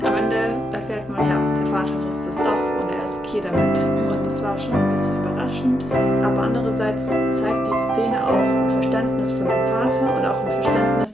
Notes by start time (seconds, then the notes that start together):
Already playing: C2 C3 G4 C5 G5
0.00 E4 G4
0.04 C5 G5
1.18 D2 D3 D4 F#4 A4 F#5
2.37 D4 F#4 A4 A#4
2.47 B4
3.53 G1 G2 C4 E4 G4
3.58 E5
4.72 G1 G2 B3 F4 G4 D5
5.91 C2 C3 C4 E4 G4 E5
7.08 C4 E4 G4 E5
7.50 E5 D6
7.72 E5 C6
7.89 G5
8.11 B4 G5
8.28 C2 C3 C4 G4 A4
8.33 D#5
8.39 E5
9.45 C4 G4 A4
9.50 E5
9.87 C5 A5
10.06 B4 G5
10.46 G4 E5
10.65 C2 C3 D4 A4 C5
10.69 E5
10.75 F5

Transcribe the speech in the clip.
am Ende erfährt man, ja, der Vater wusste es doch und er ist okay damit. Mhm. Und das war schon ein bisschen überraschend, aber andererseits zeigt die Szene auch ein Verständnis von dem Vater und auch ein Verständnis,